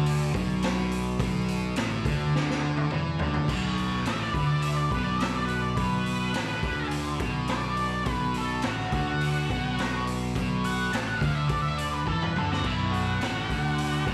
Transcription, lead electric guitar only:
4.09 E5
4.19 D5
4.34 B4
4.46 D5
4.62 E5
4.77 D5
4.91 B4
5.04 D5
5.16 E5
5.34 D5
5.45 B4
5.62 D5
5.76 B4
7.50 D5
8.10 B4
8.38 A4
8.65 F#4
8.94 F#4
10.65 F#5
10.93 A5
11.07 F#5
11.18 F5
11.35 E5
11.48 D5
11.62 E5
11.78 D5
11.93 B4
12.07 A4
12.22 B4
12.38 A4
12.51 F#4
12.67 E4
12.91 F#4

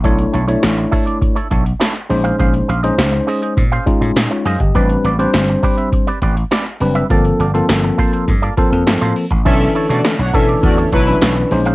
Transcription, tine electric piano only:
0.04 A3 D4 E4 C#5
0.48 A3 D4 E4 C#5
2.10 G#3 C#4 D#4 C5
2.84 G#3 C#4 D#4 C5
3.86 G#3 C#4 D#4 F4
4.31 F4 C#5
4.45 G#4 F5
4.60 G4 D#5
4.75 G3 C4 D4 B4
5.19 G3 C4 D4 C5
6.80 G3 C4 D4 B4
7.10 F3 A#3 C4 A4
7.54 F3 A#3 C4 A4
8.57 F3 A#3 C4 A4
9.45 E3 C#4 D4 A4
10.34 E3 C#4 D4 A4
11.07 E3 C#4 D4 B4
11.51 G#3 C#4 D#4 C5

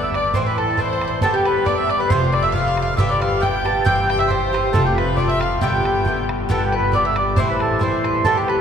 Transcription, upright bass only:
Already playing: G1
0.35 A1
1.23 G1
2.10 F1
2.98 G1
3.86 G1
4.74 F1
5.62 G1
6.49 G1
7.37 A1
8.25 G1

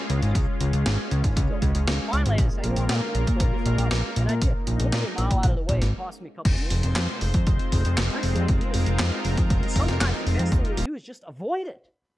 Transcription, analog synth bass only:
0.10 C#2
0.22 G#1
0.35 C#2
0.60 C#2
0.73 C#2
0.86 G#1
1.11 C#2
1.24 G#1
1.37 C#2
1.62 C#2
1.75 C#2
1.87 C#2
2.13 C#2
2.26 G#1
2.38 A#1
2.64 A#1
2.76 A#1
2.89 A#2
3.15 A#1
3.27 A#2
3.40 A#1
3.65 A#1
3.78 A#1
3.91 A#1
4.16 A#1
4.29 A#2
4.42 A#1
4.67 A#1
4.80 A#1
4.92 A#2
5.18 A#1
5.31 A#2
5.43 A#1
5.69 A#1
5.82 G#1
6.45 F1
6.71 F1
6.83 F1
6.96 F2
7.22 F1
7.34 F2
7.47 F1
7.72 F1
7.85 F1
7.98 F1
8.23 F1
8.36 F2
8.49 F1
8.74 F1
8.87 F1
8.99 F2
9.25 F1
9.37 F2
9.50 F1
9.76 F1
9.88 F1
10.01 F1
10.26 F1
10.39 F2
10.52 D#1
10.77 D#1

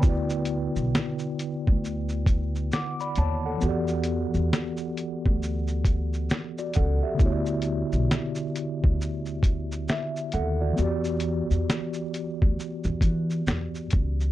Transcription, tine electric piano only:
Already playing: B4 G5
0.00 D3 B3 E4
0.07 F#4 D5
2.73 F#5 D6
3.00 D5 B5
3.18 C#5 A5
3.46 A4 F#5
3.58 E3 B3
3.63 F#4 G4
3.69 D5
6.59 F#4 D5
6.76 A4 F#5
7.03 G4 E5
7.15 D3 B3
7.20 E4 F#4
7.26 C#5
7.32 D5
9.89 E5
10.34 A4 F#5
10.61 F#4 D5
10.73 E3 B3
10.79 F#4 G4
10.84 D5

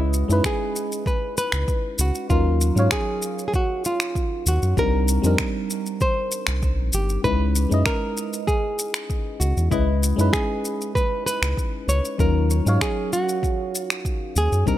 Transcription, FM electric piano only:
Already playing: G#3 C#4 E4 B4 D#5
0.28 G#3 C#4 D#4 E4
0.33 B4
2.30 F#3 C#4 D#4 F4 A#4
2.75 F#3 C#4 D#4 F5
2.79 C#5
4.77 G3 C4 D4 D#4 A#4
5.22 G3 C4 D4 D#4
5.27 A#4
7.24 G#3 C#4 D#4 E4 B4
7.69 G#3 C#4 D#4 E4
7.74 D#5
9.71 G#3 C#4 E4 B4 D#5
10.16 G#3 C#4 D#4 E4
10.21 B4
12.18 F#3 C#4 D#4 F4 A#4
12.65 F#3 C#4 D#4 F5
12.69 C#5
14.66 G3 C4 D4 D#4 A#4

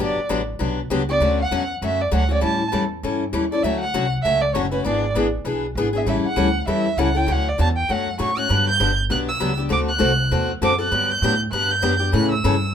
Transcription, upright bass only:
0.00 G1
0.17 muted upright bass stroke
0.29 A1
0.60 B1
0.90 C#2
1.20 D2
1.51 E2
1.82 F#2
2.12 D2
2.43 A2
2.73 E2
3.03 G2
3.33 D#2
3.63 D2
3.94 C2
4.25 C#2
4.54 F#1
4.85 G#1
5.14 A1
5.45 B1
5.75 G#1
6.06 A1
6.24 muted upright bass stroke
6.36 D2
6.67 E2
6.97 C#2
7.27 D2
7.59 E2
7.89 F#2
8.20 A2
8.50 G2
8.80 G1
9.09 B1
9.41 C#2
9.70 D2
10.00 C2
10.31 E2
10.61 F#2
10.92 G2
11.22 A2
11.52 G2
11.83 F#2
12.13 A2
12.44 G2

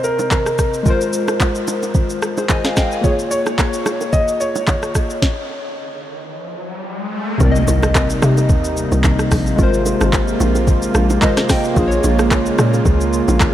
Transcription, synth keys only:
Already playing: C3 C4 A#4 D#5
0.83 G#3 F4
0.88 A#4 C5
2.38 G#4 C5
2.50 C5 D#5 G#5
2.65 F5
2.77 D#5 F5 G5
2.93 F5 G#5
3.01 A#3 F4
3.06 G#4 C#5
7.38 C3 C4
7.43 A#4 D5
7.51 D#5
9.56 G#3 F4
9.61 A#4 C5
11.21 G#3 F4 A#4 C5 D#5
11.51 G5
11.74 A#3 F4
11.79 G#4 C5
11.88 C#5

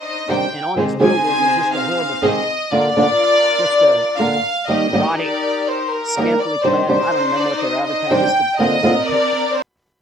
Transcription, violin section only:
0.05 D#5
0.30 G5
1.01 G#5
1.74 F5
2.23 D#5
2.71 D5
4.17 F5
4.67 D#5
5.16 D5
5.67 C5
5.90 A#4
6.38 D5
6.64 C5
6.87 C5
7.36 D5
7.59 D#5
7.84 D#5
8.09 G5
8.57 D#5
9.06 D5
9.53 C5

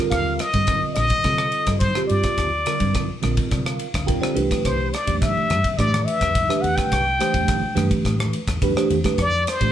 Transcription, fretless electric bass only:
0.12 D#2
0.54 G2
0.83 muted fretless electric bass stroke
0.97 A#1
1.24 C3
1.67 G2
2.10 G2
2.38 D#2
2.80 G2
3.09 muted fretless electric bass stroke
3.24 A#1
3.52 C3
3.94 D2
4.36 C2
4.65 C2
5.07 E2
5.37 muted fretless electric bass stroke
5.50 G2
5.79 A2
6.21 E2
6.64 E2
6.91 C2
7.34 E2
7.63 muted fretless electric bass stroke
7.76 G2
8.05 A2
8.48 E2
8.90 E2
9.18 F2
9.61 A2

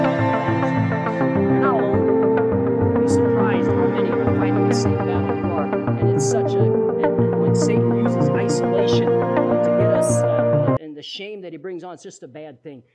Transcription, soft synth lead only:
Already playing: D5
0.20 C5
1.36 G4
1.94 A4
2.52 A#4
6.02 G4
6.60 A4
6.89 A#4
7.18 A#4
8.06 C5
8.34 A#4
9.21 C5
9.51 D5
9.79 D#5
10.09 D5
10.67 C5

